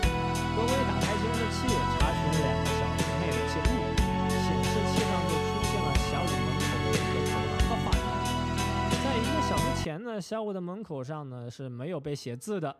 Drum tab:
HH |xxxxxx|xxxxxx|xxxxxx|xxxxxx|
SD |---o--|---o--|---o--|--oo--|
BD |o-----|o----o|o-----|o----o|

HH |xxxxxx|
SD |---o--|
BD |o-----|